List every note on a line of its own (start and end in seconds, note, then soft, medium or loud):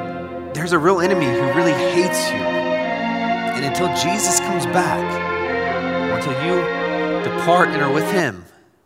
0.00 0.81 F1 medium
0.00 0.77 F3 medium
0.00 0.77 C4 medium
0.00 0.78 F4 medium
0.00 0.78 C5 medium
0.04 0.54 F2 medium
0.53 1.02 D#2 medium
1.01 3.67 A#1 medium
1.01 1.91 C#4 medium
1.01 1.46 F4 medium
1.01 1.91 C#5 medium
1.01 1.91 A#5 medium
1.49 1.72 F#4 medium
1.72 1.95 F4 medium
1.94 2.84 C4 medium
1.94 2.39 D#4 medium
1.94 2.83 D#5 medium
1.94 3.67 A#5 medium
2.39 2.61 F4 medium
2.61 2.83 D#4 medium
2.83 3.72 A#3 medium
2.83 3.27 C#4 medium
2.83 3.70 F5 medium
3.27 3.71 F#4 medium
3.70 6.29 F1 medium
3.70 4.14 C4 medium
3.70 5.01 F4 medium
3.70 4.56 F5 medium
3.70 4.55 A5 medium
4.14 4.57 C#4 medium
4.56 5.01 D#4 medium
4.56 8.04 C5 medium
4.56 5.44 A5 medium
5.01 5.46 F4 medium
5.01 5.46 A4 medium
5.45 6.32 C4 medium
5.45 5.68 A#4 medium
5.45 6.33 F5 medium
5.69 5.90 F#4 medium
5.90 6.12 A4 medium
6.12 6.33 C5 medium
6.33 8.21 A#1 medium
6.33 6.75 C#4 medium
6.33 7.16 A#4 medium
6.33 7.16 F5 medium
6.77 7.18 D#4 medium
7.18 7.62 F4 medium
7.18 8.03 G#4 medium
7.18 8.05 G#5 medium
7.63 8.21 D#4 medium
8.04 8.21 F#4 medium
8.04 8.21 D#5 medium
8.04 8.21 A#5 medium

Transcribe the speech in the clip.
there's a real enemy who really hates you. And until Jesus comes back, or until you depart and are with him,